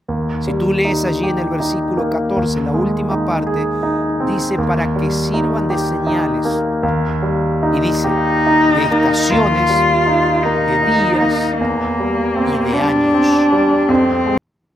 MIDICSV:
0, 0, Header, 1, 3, 480
1, 0, Start_track
1, 0, Key_signature, -3, "major"
1, 0, Tempo, 759494
1, 54, Time_signature, 6, 3, 24, 8
1, 1493, Tempo, 744417
1, 4373, Tempo, 795756
1, 4853, Tempo, 841515
1, 5813, Tempo, 760456
1, 9013, End_track
2, 0, Start_track
2, 0, Title_t, "Cello"
2, 0, Program_c, 0, 42
2, 5092, Note_on_c, 0, 63, 53
2, 5809, Note_on_c, 0, 65, 51
2, 5818, Note_off_c, 0, 63, 0
2, 6519, Note_on_c, 0, 63, 46
2, 6528, Note_off_c, 0, 65, 0
2, 7248, Note_off_c, 0, 63, 0
2, 7252, Note_on_c, 0, 58, 49
2, 7971, Note_on_c, 0, 62, 56
2, 7980, Note_off_c, 0, 58, 0
2, 8700, Note_on_c, 0, 60, 49
2, 8710, Note_off_c, 0, 62, 0
2, 9013, Note_off_c, 0, 60, 0
2, 9013, End_track
3, 0, Start_track
3, 0, Title_t, "Grand piano"
3, 0, Program_c, 1, 0
3, 54, Note_on_c, 1, 39, 29
3, 171, Control_c, 1, 64, 127
3, 300, Note_on_c, 1, 55, 23
3, 535, Note_on_c, 1, 63, 26
3, 684, Note_off_c, 1, 55, 0
3, 780, Note_on_c, 1, 67, 25
3, 917, Note_off_c, 1, 63, 0
3, 1011, Note_on_c, 1, 63, 27
3, 1158, Note_off_c, 1, 67, 0
3, 1245, Note_on_c, 1, 58, 27
3, 1397, Note_off_c, 1, 63, 0
3, 1469, Note_off_c, 1, 39, 0
3, 1490, Note_off_c, 1, 58, 0
3, 1493, Note_on_c, 1, 39, 31
3, 1507, Control_c, 1, 64, 0
3, 1600, Control_c, 1, 64, 127
3, 1737, Note_on_c, 1, 56, 23
3, 1976, Note_on_c, 1, 63, 25
3, 2116, Note_off_c, 1, 56, 0
3, 2204, Note_on_c, 1, 68, 30
3, 2353, Note_off_c, 1, 63, 0
3, 2438, Note_on_c, 1, 63, 30
3, 2587, Note_off_c, 1, 68, 0
3, 2680, Note_on_c, 1, 60, 31
3, 2823, Note_off_c, 1, 63, 0
3, 2897, Note_off_c, 1, 39, 0
3, 2920, Note_off_c, 1, 60, 0
3, 2923, Note_on_c, 1, 39, 36
3, 2933, Control_c, 1, 64, 0
3, 3032, Control_c, 1, 64, 127
3, 3167, Note_on_c, 1, 55, 27
3, 3412, Note_on_c, 1, 63, 31
3, 3550, Note_off_c, 1, 55, 0
3, 3645, Note_on_c, 1, 67, 33
3, 3791, Note_off_c, 1, 63, 0
3, 3882, Note_on_c, 1, 63, 34
3, 4028, Note_off_c, 1, 67, 0
3, 4128, Note_on_c, 1, 58, 35
3, 4273, Note_off_c, 1, 63, 0
3, 4348, Note_off_c, 1, 39, 0
3, 4373, Note_on_c, 1, 39, 43
3, 4384, Control_c, 1, 64, 0
3, 4494, Control_c, 1, 64, 127
3, 4517, Note_off_c, 1, 58, 0
3, 4612, Note_on_c, 1, 55, 30
3, 4855, Note_on_c, 1, 63, 34
3, 4995, Note_off_c, 1, 55, 0
3, 5092, Note_on_c, 1, 67, 36
3, 5232, Note_off_c, 1, 63, 0
3, 5334, Note_on_c, 1, 63, 33
3, 5480, Note_off_c, 1, 67, 0
3, 5587, Note_on_c, 1, 58, 32
3, 5727, Note_off_c, 1, 63, 0
3, 5791, Note_off_c, 1, 39, 0
3, 5818, Note_off_c, 1, 58, 0
3, 5820, Note_on_c, 1, 39, 32
3, 5826, Control_c, 1, 64, 0
3, 5941, Control_c, 1, 64, 127
3, 6058, Note_on_c, 1, 55, 23
3, 6293, Note_on_c, 1, 63, 26
3, 6438, Note_off_c, 1, 55, 0
3, 6536, Note_on_c, 1, 58, 29
3, 6676, Note_off_c, 1, 63, 0
3, 6769, Note_on_c, 1, 63, 25
3, 6917, Note_off_c, 1, 58, 0
3, 7015, Note_on_c, 1, 58, 27
3, 7157, Note_off_c, 1, 63, 0
3, 7234, Note_off_c, 1, 39, 0
3, 7257, Note_off_c, 1, 58, 0
3, 7263, Note_on_c, 1, 40, 31
3, 7265, Control_c, 1, 64, 0
3, 7377, Control_c, 1, 64, 127
3, 7512, Note_on_c, 1, 55, 27
3, 7739, Note_on_c, 1, 60, 26
3, 7889, Note_off_c, 1, 55, 0
3, 7987, Note_on_c, 1, 55, 31
3, 8125, Note_off_c, 1, 60, 0
3, 8234, Note_on_c, 1, 60, 30
3, 8374, Note_off_c, 1, 55, 0
3, 8474, Note_on_c, 1, 55, 31
3, 8617, Note_off_c, 1, 60, 0
3, 8684, Note_off_c, 1, 40, 0
3, 8704, Note_on_c, 1, 41, 37
3, 8709, Note_off_c, 1, 55, 0
3, 8718, Control_c, 1, 64, 0
3, 8820, Control_c, 1, 64, 127
3, 8939, Note_on_c, 1, 56, 26
3, 9013, Note_off_c, 1, 41, 0
3, 9013, Note_off_c, 1, 56, 0
3, 9013, End_track
0, 0, End_of_file